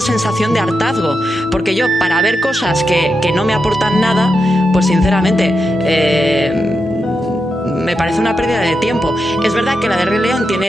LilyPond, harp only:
<<
  \new Staff \with { instrumentName = "Harp" } { \time 3/4 \key e \mixolydian \tempo 4 = 68 r2. | r2. | r4. gis''8 fis''8 e''8 | r2. | }
  \new Staff \with { instrumentName = "Harp" } { \clef bass \time 3/4 \key e \mixolydian a,8 e8 cis'8 e'8 a'4 | d,8 a,8 d8 fis8 a4 | e,8 b,8 e8 gis8 b4 | e,8 b,8 e8 gis8 b4 | }
>>